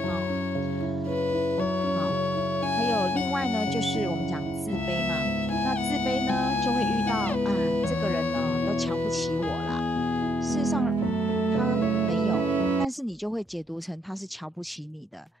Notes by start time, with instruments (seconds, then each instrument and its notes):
Already playing: grand piano E4, violin C#5
0.04 grand piano F#2
0.30 grand piano C#4
0.55 grand piano C#3
0.81 grand piano E4
1.07 grand piano C#4, violin B4
1.33 grand piano E4
1.58 grand piano F#2, violin C#5
1.84 grand piano C#4
2.09 grand piano C#3
2.35 grand piano E4
2.62 grand piano C#4, violin G#5
2.88 grand piano E4
3.15 grand piano F#2, violin F#5
3.41 grand piano C#4
3.67 grand piano C#3
3.94 grand piano E4
4.20 grand piano C#4
4.46 grand piano E4
4.73 grand piano C#2, violin E5
4.98 grand piano B3
5.25 grand piano G#2
5.52 grand piano E4, violin G#5
5.78 grand piano B3, violin F#5
6.03 grand piano E4
6.29 grand piano C#2, violin G#5
6.56 grand piano B3
6.81 grand piano G#2
7.06 grand piano E4, violin F#5
7.32 grand piano B3, violin B4
7.57 grand piano E4
7.84 grand piano E2, violin C#5
8.09 grand piano B3
8.36 grand piano B2
8.62 grand piano E4
8.88 grand piano B3, violin B4
9.15 grand piano E4
9.42 grand piano E2, violin G#4
9.69 grand piano B3
9.96 grand piano B2
10.22 grand piano E4
10.48 cello G#3, grand piano B3
10.75 grand piano E4
11.01 grand piano F#2, cello A3, violin A4, viola E5
11.29 grand piano A3
11.55 grand piano C#3, violin B4
11.81 grand piano E4, violin C#5
12.07 grand piano A3, violin B4
12.33 cello C#4, grand piano E4
12.60 grand piano F#2